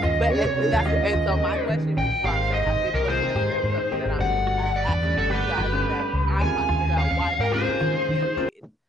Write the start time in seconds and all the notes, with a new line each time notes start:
Already playing: C#3 G#3 A#3 C4 F4
0.03 D#2 F4 D#5
0.32 C#5
0.45 C3 C#4 C#5
0.59 C#3 G#3 A#3 C4 F4
0.73 D#2
0.79 F5
0.86 C#3 G#3 A#3 C4 F4 G4 D#5
1.13 D#2 F4
1.28 C#3 G#3 A#3 C4 G4
1.55 D#4
1.69 D#3
1.97 A#1 C#4 D#5 G5
2.11 muted fretless electric bass stroke
2.24 G#1 D#3 G#3 A#3 C4 G4 C5 F5
2.54 C5 D#5
2.66 G#1 D#4
2.94 C2 G4 A#4
3.08 D#3 G#3 A#3 C4 F4 G#4 C5
3.22 D#3 G#3 A#3 C4 G5, muted fretless electric bass stroke
3.35 G#2 G4
3.63 G#2
3.78 D#4
3.92 D#3 G#3 A#3 C4 G4, muted fretless electric bass stroke
4.06 G#1
4.19 G1 D3 G3 A3 B3 D4 F#4 D5 F#5
4.47 F#4
4.76 B4 D5
4.88 E2 D4
5.03 D3 G3 A3 B3 C#4
5.16 G1 F#4 A4
5.30 D3 G3 A3 B3 G4 B4 F#5
5.58 G1 F#4
5.72 D3 G3 A3 B3 C#4
6.00 D4
6.13 C#2
6.40 D#2 C3 C#3 G#3 A#3 C#4 F4 F5 G#5
6.55 muted fretless electric bass stroke
6.69 D#2 F4
6.98 C#5 F5
7.11 D#2 C#4
7.26 muted fretless electric bass stroke
7.39 G#2 G4 A#4
7.52 C#3 G#3 A#3 C4 F4 G4 G#4 C5
7.66 C#3 G#3 A#3 C4 F4, muted fretless electric bass stroke
7.81 D#3 F4
8.09 D#3
8.22 D#4
8.37 C#3 G#3 A#3 C4 F4, muted fretless electric bass stroke